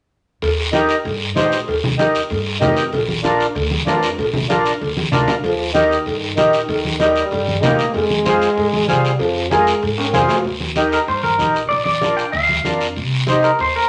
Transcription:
0.42 D#2, cowbell, high conga, long guiro
0.73 D#4 G4 A#4, cowbell, high conga, short guiro
0.89 short guiro
1.04 G2, cowbell, high conga, long guiro
1.36 A#1 D#4 G4 C5, cowbell, high conga, low timbale, short guiro
1.52 short guiro
1.68 D#2, cowbell, high conga, long guiro
1.84 high conga, low conga
1.98 D#4 G4 A#4, cowbell, high conga, short guiro
2.15 short guiro
2.30 G2, cowbell, high conga, long guiro
2.61 F2 D#4 G4 A#4, cowbell, high conga, low conga, low timbale, short guiro
2.77 short guiro
2.93 A#1, cowbell, high conga, long guiro
3.08 high conga
3.23 D4 F4 A#4, cowbell, high conga, short guiro
3.40 short guiro
3.55 D2, cowbell, high conga, long guiro
3.71 high conga
3.87 F2 D4 F4 A#4, cowbell, high conga, low timbale, short guiro
4.03 short guiro
4.18 A#1, cowbell, high conga, long guiro
4.33 high conga, low conga
4.50 D4 F4 A#4, cowbell, high conga, short guiro
4.66 short guiro
4.81 D2, cowbell, high conga, long guiro
4.97 high conga
5.12 D2 D4 F4 A#4, cowbell, low conga, short guiro
5.28 low conga, short guiro
5.43 D#2 F3, cowbell, high conga, long guiro
5.74 D#3 D#4 G4 A#4, cowbell, high conga, short guiro
5.91 short guiro
6.06 G2, cowbell, high conga, long guiro
6.37 A#1 D#3 D#4 G4 A#4, cowbell, high conga, short guiro
6.53 short guiro
6.68 D#2, cowbell, high conga, long guiro
6.85 high conga
7.00 G3 D#4 G4 A#4, cowbell, high conga, short guiro
7.16 G3, short guiro
7.31 G2, cowbell, high conga, long guiro
7.48 high conga
7.62 A#1 A#3 D#4 G4 A#4, cowbell, high conga, low conga, low timbale, short guiro
7.79 short guiro
7.94 F2 G#3, cowbell, high conga, long guiro
8.10 high conga
8.26 F4 G#4 C5, cowbell, high conga, short guiro
8.42 short guiro
8.57 G#2, cowbell, high conga, long guiro
8.73 high conga
8.88 C2 G3 F4 G#4 C5, cowbell, high conga, short guiro
9.05 short guiro
9.19 F2 F3, cowbell, high conga, long guiro
9.51 G#3 F4 G#4 A#4, cowbell, high conga, short guiro
9.67 short guiro
9.83 G#2, cowbell, high conga, long guiro
9.98 high timbale
10.14 F2 G3 F4 G#4 C5, cowbell, high conga, low conga, short guiro
10.29 F3, low timbale, short guiro
10.44 D#2, high conga, long guiro
10.60 high conga
10.76 D#4 G4 A#4, high conga, short guiro
10.92 A#4, short guiro
11.08 G2 C5, high conga, long guiro
11.23 A#4, high conga
11.39 A#1 D#4 G4 A#4, high conga, short guiro
11.55 short guiro
11.69 A#1 D5, high conga, long guiro
11.84 D5, high conga
12.01 D4 F4 A#4, high conga, short guiro
12.17 G5, short guiro
12.32 D2 F5, high conga, long guiro
12.49 high conga
12.65 F2 D4 F4 A#4, high conga, short guiro
12.81 short guiro
12.96 C2, high conga, long guiro
13.27 D#4 G4 C5, high conga, short guiro
13.43 A#4, short guiro
13.59 D#2 C5, high conga, long guiro
13.76 A#4

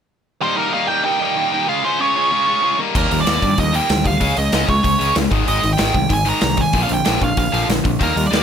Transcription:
0.41 D#3 G3 A#3 D#4 C5
0.57 D#3 G3 A#3 D#4 A#4
0.73 D#3 G3 A#3 D#4 F5
0.87 D#3 G3 A#3 D#4 G5
1.05 D#3 G3 A#3 D#4 G5
1.20 D#3 G3 A#3 D#4
1.36 D#3 G3 A#3 D#4
1.52 D#3 G3 A#3 D#4
1.68 C#3 G#3 C#4 F4 F5
1.83 C#3 G#3 C#4 F4 C5
1.99 C#3 G#3 C#4 F4 C#5
2.16 C#3 G#3 C#4 F4
2.32 C#3 G#3 C#4 F4
2.47 C#3 G#3 C#4 F4
2.63 C#3 G#3 C#4 F4
2.79 D#3 G3 A#3 D#4
2.94 D#2 D#3 G3 A#3 A#4, kick, crash
3.11 D#2 D#3 G3, open hi-hat
3.20 D5
3.27 D#2 D#3 G3 A#3, snare, open hi-hat
3.42 G2 D#3 G3, kick, open hi-hat
3.58 D#2 D#3 G3 D#5, kick, open hi-hat
3.73 D#3 G3 A#3 G5, open hi-hat
3.89 D2 D#3 G3, snare, open hi-hat
4.04 D#3 G3 F5, kick, open hi-hat
4.20 C#2 C#3 G#3 C#4, kick, open hi-hat
4.36 C#2 C#3 G#3 D#5, open hi-hat
4.52 C#2 C#3 G#3 C#4, snare, open hi-hat
4.68 C#2 C#3 G#3 C#5, kick, open hi-hat
4.83 C#2 C#3 G#3 C#5, kick, open hi-hat
4.99 C#2 C#3 G#3 C#4, open hi-hat
5.15 C#2 C#3 G#3, snare, open hi-hat
5.31 G#1 G#2 D#3 G#3, kick, open hi-hat
5.46 G#1 G#2 D#3 G#3 D#5, open hi-hat
5.62 G#1 G#2 D#3, open hi-hat
5.73 G5
5.77 G#1 G#2 D#3 G#3, snare, open hi-hat
5.94 C2 G#2 D#3, kick, open hi-hat
6.09 G#1 G#2 D#3, kick, open hi-hat
6.13 G#5
6.25 G#2 D#3 G#3 A#5, open hi-hat
6.41 C2 G#2 D#3, snare, open hi-hat
6.57 G#2 D#3 G#5, kick, open hi-hat
6.73 A#1 A#2 D3 F3, kick, open hi-hat
6.83 F5
6.89 A#1 A#2 D3, open hi-hat
6.94 G5
7.05 A#1 A#2 D3 F3, snare, open hi-hat
7.21 A#1 A#2 D3 F5, kick, open hi-hat
7.37 A#1 A#2 D3 F5, kick, open hi-hat
7.52 A#1 A#2 D3 F3, open hi-hat
7.67 A#1 A#2 D3, snare, open hi-hat
7.84 A#1 A#2 D3, kick, open hi-hat
7.99 D#2 D#3 G3 A#3 A#4, kick, open hi-hat
8.16 D#2 D#3 G3, open hi-hat
8.26 D5
8.31 D#2 D#3 G3 A#3, snare, open hi-hat

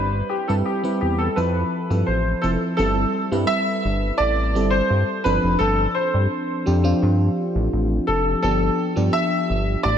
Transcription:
Already playing: G1 G3 C4 E4 B4
0.29 G4
0.48 G2 G3 C4 E4 A4 B4
0.66 G4
0.83 G3 C4 E4 B4
1.01 E2 G4
1.18 A4
1.36 F2 F3 C4 E4 A4 B4
1.90 G2 F3 C4 E4 A4
2.07 A1 C5
2.42 F1 F3 C4 E4 A4
2.77 G1 G3 C4 E4 A4
3.32 G2 G3 C4 E4 B4
3.47 E5
3.85 G1
4.18 A1 D5
4.55 G1 G3 C4 E4 A4
4.70 C5
4.90 G2
5.24 G1 F3 C4 D4 A4 B4
5.43 F1
5.59 G1 A4
5.95 C5
6.14 G2
6.66 F2 F3 C4 D4 G4
6.84 F3 C4 D4 F4
7.03 G2
7.55 A1
7.73 A1
8.07 F1 A4
8.43 G1 F3 B3 D4 G4 A4
8.96 G2 F3 B3 D4 G4
9.13 E5
9.50 G1
9.83 A1 D5

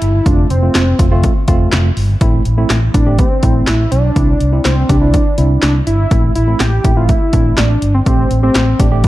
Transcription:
Already playing: E4
0.02 G1, closed hi-hat
0.26 F1 A3 C4 D4 F4, kick, closed hi-hat
0.50 F1 C4, closed hi-hat
0.62 A3 C4 F4
0.75 F1, snare, clap, closed hi-hat
0.99 F1 A3 C4 F4, kick, closed hi-hat
1.11 A3 C4 F4
1.23 kick, closed hi-hat
1.48 F1 A3 C4 F4, kick, closed hi-hat
1.72 F1, snare, clap, closed hi-hat
1.97 G1, open hi-hat
2.21 A1 A3 C4 E4, kick, closed hi-hat
2.45 A1, closed hi-hat
2.58 A3 C4 E4
2.70 A1, snare, clap, closed hi-hat
2.94 A1 A3 C4 D4 E4, kick, closed hi-hat
3.06 A3 C4 G4
3.19 C4, kick, closed hi-hat
3.43 A1 A3 C4 E4, kick, closed hi-hat
3.67 A1 E4, snare, clap, closed hi-hat
3.92 B1 D4, closed hi-hat
4.16 C2 C4 D4 E4, kick, closed hi-hat
4.40 C2, closed hi-hat
4.53 C4 D4 E4
4.65 C2 C4, snare, clap, closed hi-hat
4.89 C2 C4 D4 G4, kick, closed hi-hat
5.02 C4 D4 E4
5.14 kick, closed hi-hat
5.38 C2 C4 D4 E4, closed hi-hat
5.62 C2 D4, snare, clap, closed hi-hat
5.87 G1 E4, closed hi-hat
6.11 A1 A3 C4 E4, kick, closed hi-hat
6.36 A1 E4, closed hi-hat
6.48 A3 C4 E4
6.60 A1 G4, snare, clap, closed hi-hat
6.84 A1 A3 C4 E4, kick, closed hi-hat
6.97 A3 C4 E4 F4
7.09 E4, kick, closed hi-hat
7.33 A1 A3 C4 D4, kick, closed hi-hat
7.58 A1 D4, snare, clap, closed hi-hat
7.82 G1, closed hi-hat
7.94 C4
8.06 A1 A3 C4 G4, kick, closed hi-hat
8.31 A1, closed hi-hat
8.43 A3 C4 G4
8.55 A1, snare, clap, closed hi-hat
8.79 A1 A3 C4 D4 G4, kick, closed hi-hat
8.92 A3 C4 G4
9.04 closed hi-hat

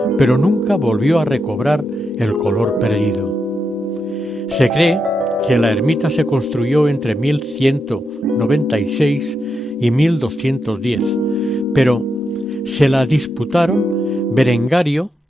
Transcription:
Already playing: G#4 B4
0.05 G#3 B3 D#4
0.10 F#4 A#4
2.31 F4 G#4
2.46 F#4 A#4
2.65 B4 D#5
2.77 G3 D4 E4
2.82 F#4 B4
4.51 C#5 E5
4.70 E5 G5
4.86 D5 F#5
5.05 C#5 E5
5.20 B4 D5
5.39 G4 B4
5.51 A#3 D4 D#4
5.56 G4 C5
8.23 A3 C#4 D4
8.28 F#4 B4
10.95 G#3 B3 D#4
11.00 F#4 A#4
13.69 G3 D4 E4
13.74 F#4 B4

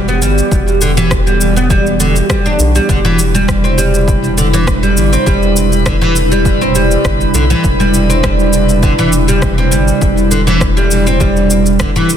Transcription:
Already playing: E1 E3 B3 F#4 G4
0.08 B3, shaker
0.22 G1 G3, shaker
0.38 shaker
0.52 E1, kick, shaker
0.68 shaker
0.81 D3, shaker
0.97 E3, shaker
1.11 kick, cross-stick, shaker
1.27 G3, shaker
1.41 shaker
1.56 B3, shaker
1.70 G3, kick, shaker
1.86 shaker
2.00 D3, shaker
2.16 shaker
2.30 G3, kick, cross-stick, shaker
2.46 D4, shaker
2.59 B1, shaker
2.75 G3, shaker
2.89 E1 C3 D3 G3 D4 E4 B4 B5, kick, shaker
3.05 E3, shaker
3.19 shaker
3.34 G3, shaker
3.48 kick, cross-stick, shaker
3.64 C4, shaker
3.78 G3, shaker
3.94 shaker
4.08 kick, shaker
4.24 shaker
4.38 D3, shaker
4.53 E3, shaker
4.67 kick, cross-stick, shaker
4.83 G3, shaker
4.97 G1, shaker
5.13 C4, shaker
5.27 E1 G3, kick, shaker
5.43 shaker
5.56 shaker
5.72 shaker
5.86 D3, kick, cross-stick, shaker
6.01 E3, shaker
6.16 shaker
6.32 G3, shaker
6.45 kick, shaker
6.61 C4, shaker
6.75 G3, shaker
6.91 shaker
7.05 G1, kick, cross-stick, shaker
7.21 shaker
7.34 B1 D3, shaker
7.50 E3, shaker
7.64 E1, kick, shaker
7.80 G3, shaker
7.94 shaker
8.10 C4, shaker
8.23 G3, kick, cross-stick, shaker
8.39 shaker
8.53 shaker
8.69 shaker
8.83 D3, kick, shaker
8.99 E3, shaker
9.12 shaker
9.28 G3, shaker
9.42 kick, cross-stick, shaker
9.58 C4, shaker
9.71 G1 G3, shaker
9.88 shaker
10.02 E1, kick, shaker
10.18 shaker
10.31 D3, shaker
10.47 E3, shaker
10.61 kick, cross-stick, shaker
10.77 G3, shaker
10.91 shaker
11.07 C4, shaker
11.20 E1 G3, kick, shaker
11.37 shaker
11.50 shaker
11.66 shaker
11.80 D3, kick, cross-stick, shaker
11.96 E3, shaker
12.10 shaker

